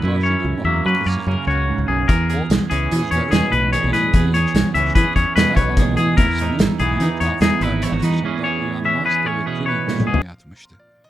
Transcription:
<<
  \new Staff \with { instrumentName = "Clean electric guitar" } { \time 5/4 \key e \lydian \tempo 4 = 147 b'8 cis''4 e''8 b'8 cis''8 ais'8 cis''4 gis'8 | ais'4 r8 gis'4 cis''8 gis'8 b'8 cis''8 b'8~ | b'8 cis''4 e''8 b'8 cis''8 b'8 cis''4 gis'8 | ais'4 r8 gis'4 cis''8 gis'8 b'8 cis''8 b'8~ |
b'8 cis''4 e''8 b'8 cis''8 b'8 cis''4 gis'8 | }
  \new Staff \with { instrumentName = "Clean electric guitar" } { \time 5/4 \key e \lydian << { e'8 cis'4 ais8 cis'8 ais8 cis'8 fis'4. | gis'8 gis'4 cis'8 gis'8 cis'8 gis'8 b'8 gis'8 gis'8 | gis'8 gis'4 cis'8 gis'8 cis'8 gis'8 b'8 gis'8 gis'8 | e'8 dis'4 b8 dis'8 b8 dis'8 e'8 e'16 fis'16 dis'8 |
<e cis' gis'>8 gis'4 cis'8 gis'8 cis'8 gis'8 b'4. | } \\ { <fis, e>4. fis4. cis4 gis,8 fis,8 | e,4. e4. b,4 e,4 | e,4. e4. b,4 e,4 | e,4. e4. e,4 e,4 |
e,4. e4. b,4 ais,8 b,8 | } >> }
  \new Staff \with { instrumentName = "Fingered electric bass" } { \clef bass \time 5/4 \key e \lydian fis,4 cis,16 r16 e,8 fis16 r16 fis,16 r16 fis,16 r16 cis,8. cis,16 b,,8 | e,4 b,,16 r16 cis,8 e16 r16 e,16 r16 e,16 r16 b,,8. b,,16 e8 | e,4 b,,16 r16 cis,8 e16 r16 e,16 r16 e,16 r16 b,,8. b,,16 e8 | e,4 gis,,16 r16 b,,8 e16 r16 e,16 r16 e,16 r16 gis,,8. gis,,16 e8 |
r1 r4 | }
  \new DrumStaff \with { instrumentName = "Drums" } \drummode { \time 5/4 r4 r4 r4 r4 r4 | <hh bd>8 hh8 <hh sn>8 hh8 hh8 hh8 <hh sn>8 hh8 hh8 <hh sn>8 | <hh bd>8 hh8 <hh sn>8 hh8 <hh bd>8 <hh bd>8 <hh sn>8 <hh bd>8 <hh bd sn>8 hh8 | <hh bd>8 hh8 <hh sn>8 hh8 hh8 hh8 <hh sn>8 hh8 hh8 <hh sn>8 |
r4 r4 r4 r4 \tuplet 3/2 { sn8 toml8 tomfh8 } | }
>>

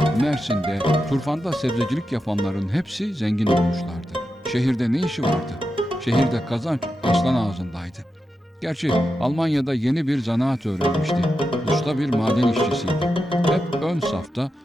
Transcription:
<<
  \new Staff \with { instrumentName = "Harpsichord" } { \time 12/8 \key des \major \tempo 4. = 68 ges''16 aes''16 ges''16 ees''16 f''16 des''16 ees''4 des''16 bes'16 c''4 bes'8 r4. | a'4 c''8 bes'4 a'8 ges'8 bes'16 aes'16 ges'8 bes'4 ees'8 | f'1~ f'8 r4. | <des' f' aes'>4 bes'8 <f' aes' ces''>4 des''8 <f' aes' ces''>8 bes'4 <f' aes' ces''>4 des''8 | }
  \new Staff \with { instrumentName = "Harpsichord" } { \clef bass \time 12/8 \key des \major <ees, ees bes ges'>4. <ees, ees bes ges'>1~ <ees, ees bes ges'>8 | <f, c f f'>2. <ges, ees bes ees'>4. <ges, ees bes ees'>4. | <f, f bes des'>2. <f, f a c'>2. | des16 ees16 f16 ees16 des16 ces16 ees8. des16 ces16 bes,16 ces16 des16 ees16 f16 ges16 f16 ees8 des8 aes8 | }
>>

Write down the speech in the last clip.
Mersin'de, Turfan'da sebzecilik yapanların hepsi zengin olmuşlardı. Şehirde ne işi vardı? Şehirde kazanç aslan ağzındaydı. Gerçi Almanya'da yeni bir zanaat öğrenmişti. Usta bir maden işçisiydi. Hep ön safta